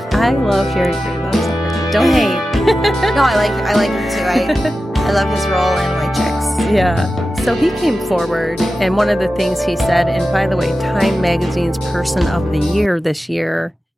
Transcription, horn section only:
0.13 E4 G4 B4
1.34 G#4 B4 D5
2.55 E4 G4 B4
3.76 E4 G4 C#5
4.97 G4 A4 D5

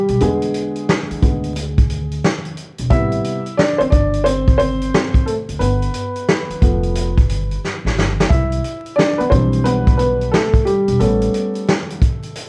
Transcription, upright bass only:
0.09 B1
0.21 E2
1.11 muted upright bass stroke
1.23 D2
2.79 E1
2.91 A1
3.80 muted upright bass stroke
3.92 G1
5.49 D2
5.60 G1
6.50 muted upright bass stroke
6.62 F1
7.29 G1
7.85 A1
7.97 G1
8.31 C2
9.20 muted upright bass stroke
9.32 B1
10.88 E1
11.00 A1

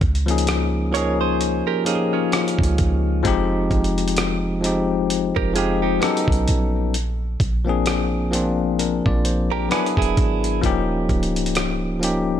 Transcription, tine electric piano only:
0.26 F3 A#3 C#4 D#4
0.31 G#4
0.92 F3 A#3 C#4 D#4
0.97 G#4
1.84 F3 A#3 C#4 D#4
1.89 G4
1.95 G#4
3.23 F3 G#3 C4 D#4
3.27 G4
4.61 F3 G#3 C4 D#4
4.66 G4
5.54 F3 G#3 C4 D#4
5.58 G4
6.00 F#3 B3 C#4 D#4
6.04 A4
7.65 F3 A#3 C4 D4
7.69 G#4
8.31 F3 A#3 C4 D4
8.35 F4
8.79 D4 A#4
9.06 F4 D5
9.25 C5
9.52 D4 A#4
9.69 F#3 B3 D4 E4
9.73 G#4
10.61 F3 A#3 C#4 D#4
10.66 G4
12.00 F3 A#3 C#4 D#4
12.04 G4

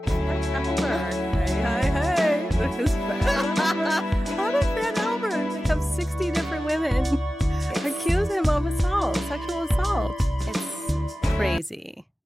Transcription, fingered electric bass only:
0.07 D2
1.33 C#2
1.83 D2
2.51 E2
5.65 D2
6.91 C#2
7.41 D2
8.09 E2
8.45 C2
9.71 B1
10.20 C2
10.89 D2
11.24 D2

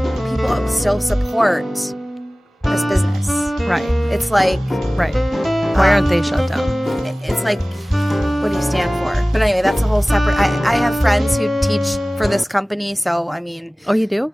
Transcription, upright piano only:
0.04 D3 G3 C4 F4 B4
0.48 D3 G3 C4 F4 B4
1.40 C3 D3 G3 F4 B4
2.63 F3 A#3 E4 A4 D5
4.38 E3 A3 D4 G4 C5
4.70 D3 G3 C4 F4 A#4
5.33 E3 A3 D4 G4 C5
5.62 E3 A3 D4 G4 C5
6.86 D3 G3 C4 F4 A#4
7.29 G3 C4 F4 A#4 E5
8.09 E3 A3 D4 G4 C5
8.53 F3 A#3 D#4 G#4 C#5
8.72 E3 A3 D4 G4 C5
9.65 D3 G3 C4 F4 A#4
10.38 D#3 G#3 C#4 F#4 B4
10.58 E3 A3 D4 G4 C5
12.25 F#3 B3 E4 A4 C#5

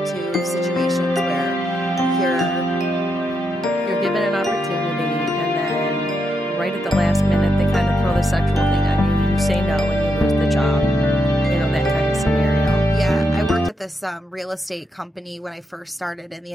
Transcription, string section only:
Already playing: D3 G3 G4
0.34 F3 C4 G4
3.63 D3 A#3 F4
6.92 D3 G3 G4
10.21 G3 A3
13.49 F3 C4

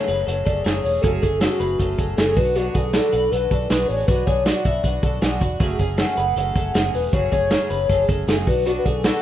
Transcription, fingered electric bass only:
0.08 F#1
0.28 F#1
0.47 F#1
0.66 F#1
0.84 E1
1.04 F#1
1.23 F#1
1.60 F#1
1.79 F#1
1.99 F#1
2.18 F#1
2.37 B1
2.75 B1
3.13 B1
3.32 B1
3.51 B1
3.71 B1
3.89 A1
4.08 B1
4.27 B1
4.65 B1
4.84 B1
5.03 B1
5.22 B1
5.41 E1
5.60 F#1
5.79 F#1
6.18 F#1
6.36 F#1
6.56 F#1
6.75 F#1
6.94 E1
7.13 F#1
7.32 F#1
7.70 F#1
7.89 F#1
8.09 F#1
8.28 F#1
8.47 B1
8.85 B1

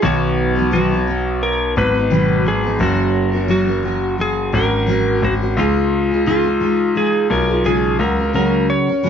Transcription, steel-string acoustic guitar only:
0.02 B2 D#3 F#3 B3 D#4 B4
0.55 F#3 B3 D#4 B4
0.71 B2 D#3 F#3 B3 D#4 B4
0.91 F#3 B3 D#4 B4
1.06 F#3 B3 D#4
1.76 F#3 B3 D#4 B4
1.94 F#3 B3 D#4 B4
2.10 B2 D#3 F#3 B3 D#4 B4
2.44 F#3 B3 D#4 B4
2.64 F#3 B3 D#4 B4
2.79 F#3 C#4 F#4 A#4
3.32 C#4 F#4 A#4
3.48 F#3 C#4 F#4 A#4
3.67 C#4 F#4 A#4
3.83 F#3 C#4 F#4 A#4
4.18 F#3 C#4 F#4 A#4
4.52 F#3 C#4 F#4 A#4
4.87 F#3 C#4 F#4 A#4
5.21 F#3 C#4
5.41 C#4 F#4 A#4
5.57 C#3 G#3 D#4 F4 G#4
6.11 D#4 F4 G#4
6.26 C#3 G#3 D#4 F4 G#4
6.44 D#4 F4 G#4
6.60 G#3 D#4 F4 G#4
6.95 G#3 D#4 F4 G#4
7.30 G#3 D#4 F4 G#4
7.48 D#4 F4 G#4
7.64 C#3 G#3 D#4 F4 G#4
7.99 F#3 C#4 F#4 A#4
8.18 C#4 F#4 A#4
8.33 C#3 F#3 C#4 F#4 A#4
8.87 C#4 F#4 A#4
9.03 C#3 F#3 C#4 F#4 A#4

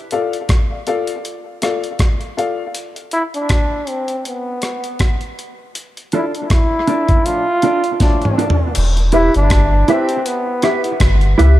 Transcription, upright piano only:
0.12 F4 A4 D5 F5
0.71 D5 F5
0.87 F4 A4 D5 F5
1.62 F4 A4 D5 F5
2.37 F4 A4 D5 F5
9.13 E4 G4 B4 E5
9.72 B4 E5
9.88 E4 G4 B4 E5
10.63 E4 G4 B4 E5
11.38 E4 G4 B4 E5

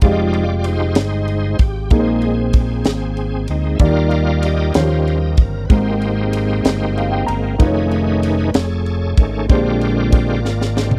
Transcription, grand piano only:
0.02 G#3 F4 G4 D5
0.12 D#5
1.91 A#2 A#3 D#4 G#4 A#4
2.00 C5
3.80 D#3 A#3 D#4 G4 D5
4.75 D#3 F3 C#4 F4 C5
4.81 G3
5.69 G#2 G#3 C4 G4 A#4
6.97 F5
7.11 G5
7.26 A#5
7.58 A3 D#4 F4 B4
7.67 C#5
9.48 A#2 G#3 D4 G4 C5

